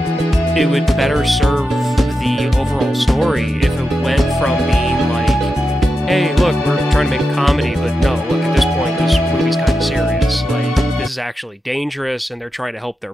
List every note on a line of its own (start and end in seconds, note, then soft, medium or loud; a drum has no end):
0.00 1.41 E3 medium
0.00 1.41 B3 medium
0.00 5.79 D4 medium
0.00 1.40 F#4 medium
0.00 1.41 G#4 loud
0.00 0.30 F#5 medium
0.05 0.17 E3 medium
0.05 muted clean electric guitar stroke soft
0.05 closed hi-hat medium
0.05 shaker medium
0.19 0.31 E3 medium
0.19 0.30 D4 medium
0.19 0.30 G#4 medium
0.19 0.29 B4 medium
0.19 closed hi-hat medium
0.19 shaker medium
0.32 0.55 E2 medium
0.32 1.18 E5 loud
0.32 kick loud
0.32 closed hi-hat loud
0.32 shaker medium
0.46 muted clean electric guitar stroke soft
0.46 snare soft
0.46 closed hi-hat soft
0.46 shaker medium
0.60 0.83 E3 loud
0.60 0.80 D4 medium
0.60 0.74 G#4 loud
0.60 0.74 B4 medium
0.60 closed hi-hat medium
0.73 muted clean electric guitar stroke medium
0.73 closed hi-hat soft
0.73 shaker medium
0.87 1.10 A1 medium
0.87 muted clean electric guitar stroke soft
0.87 kick loud
0.87 snare medium
0.87 clap medium
0.87 shaker medium
1.01 1.13 D4 medium
1.01 1.15 G#4 medium
1.01 1.15 B4 loud
1.01 closed hi-hat soft
1.01 shaker medium
1.14 1.37 A#1 loud
1.14 1.25 D4 medium
1.14 1.26 G#4 medium
1.14 1.26 B4 medium
1.14 1.44 F#5 loud
1.14 open hi-hat medium
1.14 shaker medium
1.28 closed hi-hat soft
1.28 shaker medium
1.42 1.65 B1 loud
1.42 3.61 A3 medium
1.42 3.61 B3 medium
1.42 1.56 D4 medium
1.42 1.56 A4 loud
1.42 1.55 C#5 medium
1.42 3.31 A5 loud
1.42 kick loud
1.42 closed hi-hat medium
1.42 shaker medium
1.56 muted clean electric guitar stroke soft
1.56 closed hi-hat soft
1.56 shaker medium
1.70 1.92 B2 loud
1.70 1.81 D4 medium
1.70 1.81 A4 medium
1.70 1.81 C#5 medium
1.70 closed hi-hat medium
1.84 1.95 D4 soft
1.84 1.95 A4 medium
1.84 1.94 D5 medium
1.84 closed hi-hat soft
1.84 shaker medium
1.98 2.20 B1 loud
1.98 2.11 D4 loud
1.98 2.11 A4 loud
1.98 2.11 D5 loud
1.98 kick loud
1.98 snare loud
1.98 clap medium
1.98 shaker medium
2.12 closed hi-hat medium
2.12 shaker medium
2.25 2.36 B2 loud
2.25 muted clean electric guitar stroke medium
2.25 closed hi-hat medium
2.25 shaker medium
2.38 2.50 B2 loud
2.38 2.50 D4 medium
2.38 2.50 A4 medium
2.38 2.49 C#5 medium
2.38 closed hi-hat soft
2.38 shaker medium
2.52 2.75 F#1 loud
2.52 kick loud
2.52 closed hi-hat medium
2.52 shaker loud
2.67 muted clean electric guitar stroke soft
2.67 snare soft
2.67 closed hi-hat medium
2.67 shaker medium
2.81 3.02 B2 medium
2.81 3.01 D4 loud
2.81 2.94 A4 loud
2.81 2.93 C#5 loud
2.81 closed hi-hat medium
2.93 muted clean electric guitar stroke soft
2.93 closed hi-hat medium
2.93 shaker medium
3.08 3.30 D2 loud
3.08 muted clean electric guitar stroke soft
3.08 kick loud
3.08 snare loud
3.08 clap medium
3.08 shaker medium
3.22 3.34 D4 medium
3.22 3.35 A4 medium
3.22 3.35 C#5 medium
3.22 closed hi-hat soft
3.22 shaker medium
3.35 3.57 D#2 medium
3.35 3.46 D4 medium
3.35 3.46 A4 medium
3.35 3.46 C#5 medium
3.35 open hi-hat medium
3.35 shaker medium
3.48 closed hi-hat soft
3.48 shaker medium
3.62 3.85 E1 loud
3.62 5.80 E3 medium
3.62 7.71 B3 medium
3.62 3.76 D4 medium
3.62 5.78 E4 medium
3.62 10.18 F#4 medium
3.62 5.80 G#4 medium
3.62 3.76 G#4 loud
3.62 3.75 B4 loud
3.62 5.78 D5 loud
3.62 5.79 G#5 loud
3.62 kick loud
3.62 closed hi-hat medium
3.62 shaker medium
3.76 closed hi-hat soft
3.76 shaker medium
3.90 4.12 E2 loud
3.90 4.01 D4 medium
3.90 4.01 G#4 medium
3.90 4.01 B4 medium
3.90 closed hi-hat medium
4.04 4.15 D4 medium
4.04 4.15 G#4 medium
4.04 4.14 C#5 medium
4.04 closed hi-hat soft
4.04 shaker medium
4.17 4.40 E1 medium
4.17 4.31 D4 medium
4.17 4.31 G#4 loud
4.17 4.31 C#5 loud
4.17 4.75 E5 medium
4.17 kick loud
4.17 snare loud
4.17 clap medium
4.17 shaker medium
4.31 muted clean electric guitar stroke soft
4.31 closed hi-hat medium
4.31 shaker medium
4.45 4.56 E2 medium
4.45 muted clean electric guitar stroke medium
4.45 closed hi-hat medium
4.45 shaker medium
4.59 4.70 E2 medium
4.59 4.70 D4 medium
4.59 4.70 G#4 medium
4.59 4.69 B4 medium
4.59 closed hi-hat soft
4.59 shaker soft
4.72 4.95 E1 loud
4.72 5.27 G#5 loud
4.72 kick loud
4.72 closed hi-hat medium
4.72 shaker medium
4.86 muted clean electric guitar stroke soft
4.86 snare soft
4.86 closed hi-hat soft
4.86 shaker medium
4.99 5.22 E2 loud
4.99 5.13 D4 medium
4.99 5.13 G#4 medium
4.99 5.12 B4 loud
4.99 closed hi-hat medium
5.13 muted clean electric guitar stroke medium
5.13 closed hi-hat soft
5.13 shaker medium
5.27 5.50 C2 medium
5.27 5.56 G#5 loud
5.27 muted clean electric guitar stroke soft
5.27 kick loud
5.27 snare loud
5.27 clap medium
5.27 shaker medium
5.41 5.54 D4 medium
5.41 5.54 G#4 medium
5.41 5.54 B4 medium
5.41 closed hi-hat soft
5.41 shaker medium
5.55 5.78 C#2 medium
5.55 7.16 F#5 loud
5.55 open hi-hat medium
5.55 shaker medium
5.68 muted clean electric guitar stroke soft
5.68 closed hi-hat soft
5.68 shaker medium
5.82 6.04 D2 loud
5.82 7.73 D3 medium
5.82 7.73 A3 medium
5.82 5.95 D4 medium
5.82 7.73 E4 medium
5.82 7.71 F#4 loud
5.82 5.96 F#4 loud
5.82 5.95 B4 loud
5.82 7.71 D5 loud
5.82 7.71 A5 loud
5.82 kick loud
5.82 closed hi-hat medium
5.82 shaker medium
5.96 muted clean electric guitar stroke soft
5.96 closed hi-hat soft
5.96 shaker medium
6.10 6.32 D3 medium
6.10 6.20 D4 medium
6.10 6.20 F#4 medium
6.10 6.21 B4 medium
6.10 closed hi-hat medium
6.24 6.35 D4 medium
6.24 6.35 F#4 medium
6.24 6.34 C#5 medium
6.24 closed hi-hat soft
6.24 shaker medium
6.37 6.59 D2 loud
6.37 6.50 D4 medium
6.37 6.51 F#4 loud
6.37 6.51 C#5 loud
6.37 kick loud
6.37 snare loud
6.37 clap medium
6.37 shaker medium
6.51 muted clean electric guitar stroke medium
6.51 closed hi-hat medium
6.51 shaker medium
6.65 6.76 D3 medium
6.65 muted clean electric guitar stroke medium
6.65 closed hi-hat medium
6.65 shaker medium
6.78 6.90 D3 loud
6.78 6.89 D4 medium
6.78 6.89 F#4 medium
6.78 6.89 B4 medium
6.78 closed hi-hat soft
6.78 shaker medium
6.92 7.14 D2 medium
6.92 kick loud
6.92 closed hi-hat medium
6.92 shaker medium
7.06 muted clean electric guitar stroke soft
7.06 snare soft
7.06 closed hi-hat medium
7.06 shaker medium
7.19 7.42 D3 loud
7.19 7.33 D4 loud
7.19 7.33 F#4 loud
7.19 7.33 B4 loud
7.19 closed hi-hat medium
7.33 closed hi-hat soft
7.33 shaker medium
7.47 7.69 D#2 loud
7.47 muted clean electric guitar stroke soft
7.47 kick loud
7.47 snare loud
7.47 clap medium
7.47 shaker loud
7.61 7.73 D4 medium
7.61 7.75 F#4 medium
7.61 7.75 B4 medium
7.61 closed hi-hat medium
7.61 shaker medium
7.74 8.18 E2 loud
7.74 10.20 E3 medium
7.74 11.08 B3 medium
7.74 7.85 D4 medium
7.74 10.20 D4 medium
7.74 10.18 E4 loud
7.74 10.20 G#4 medium
7.74 7.86 G#4 medium
7.74 7.86 B4 medium
7.74 10.18 D5 medium
7.74 10.18 G#5 loud
7.74 open hi-hat medium
7.74 shaker medium
7.88 muted clean electric guitar stroke soft
7.88 closed hi-hat soft
7.88 shaker medium
8.02 8.15 D4 medium
8.02 8.16 G#4 medium
8.02 8.14 B4 loud
8.02 kick loud
8.02 closed hi-hat medium
8.02 shaker medium
8.16 closed hi-hat soft
8.16 shaker medium
8.30 8.52 E3 medium
8.30 8.40 D4 medium
8.30 8.40 G#4 medium
8.30 8.41 B4 medium
8.30 closed hi-hat medium
8.43 8.54 D4 medium
8.43 8.54 G#4 medium
8.43 8.54 C#5 medium
8.43 closed hi-hat soft
8.43 shaker medium
8.56 8.79 E2 loud
8.56 8.70 D4 medium
8.56 8.70 G#4 loud
8.56 8.70 C#5 loud
8.56 8.65 F#5 loud
8.56 kick loud
8.56 snare loud
8.56 clap medium
8.56 shaker medium
8.64 8.71 G#5 loud
8.71 8.85 F#5 loud
8.71 closed hi-hat medium
8.71 shaker medium
8.84 8.96 E3 medium
8.84 9.96 E5 loud
8.84 muted clean electric guitar stroke soft
8.84 closed hi-hat medium
8.84 shaker medium
8.98 9.10 E3 medium
8.98 9.09 D4 medium
8.98 9.09 G#4 medium
8.98 9.08 B4 medium
8.98 closed hi-hat soft
8.98 shaker medium
9.12 9.34 E2 loud
9.12 kick loud
9.12 closed hi-hat medium
9.12 shaker loud
9.26 muted clean electric guitar stroke soft
9.26 snare soft
9.26 closed hi-hat soft
9.26 shaker medium
9.39 9.62 E3 loud
9.39 9.53 D4 loud
9.39 9.53 G#4 loud
9.39 9.52 B4 loud
9.39 closed hi-hat medium
9.53 muted clean electric guitar stroke soft
9.53 closed hi-hat soft
9.53 shaker medium
9.67 9.89 A1 medium
9.67 muted clean electric guitar stroke soft
9.67 kick loud
9.67 snare medium
9.67 clap medium
9.67 shaker medium
9.80 9.93 D4 medium
9.80 9.94 G#4 medium
9.80 9.94 B4 medium
9.80 closed hi-hat soft
9.80 shaker medium
9.94 10.17 A#1 loud
9.94 10.04 D4 medium
9.94 10.05 G#4 medium
9.94 10.05 B4 medium
9.94 10.24 E5 loud
9.94 open hi-hat medium
9.94 shaker medium
10.08 closed hi-hat soft
10.08 shaker medium
10.21 10.44 B1 loud
10.21 11.08 A3 medium
10.21 10.35 D4 medium
10.21 11.08 D4 medium
10.21 10.35 A4 loud
10.21 10.34 C#5 loud
10.21 11.08 D5 medium
10.21 11.08 F#5 loud
10.21 11.08 C#6 medium
10.21 kick loud
10.21 closed hi-hat medium
10.21 shaker medium
10.35 muted clean electric guitar stroke soft
10.35 closed hi-hat soft
10.35 shaker medium
10.49 10.71 B2 loud
10.49 10.59 D4 medium
10.49 10.60 A4 medium
10.49 10.60 C#5 medium
10.49 closed hi-hat medium
10.49 shaker medium
10.63 10.74 D4 medium
10.63 10.74 A4 medium
10.63 10.73 D5 medium
10.63 closed hi-hat soft
10.63 shaker medium
10.76 10.98 B1 loud
10.76 10.90 D4 loud
10.76 10.90 A4 loud
10.76 10.90 D5 medium
10.76 kick loud
10.76 snare loud
10.76 clap medium
10.76 shaker medium
10.90 muted clean electric guitar stroke medium
10.90 closed hi-hat soft
10.90 shaker medium
11.04 11.08 B2 medium
11.04 muted clean electric guitar stroke soft
11.04 closed hi-hat medium
11.04 shaker medium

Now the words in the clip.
it would better serve the overall story if it went from being like hey look we're trying to make a comedy but no look at this point this movie's kind of serious like this is actually dangerous and they're trying to help their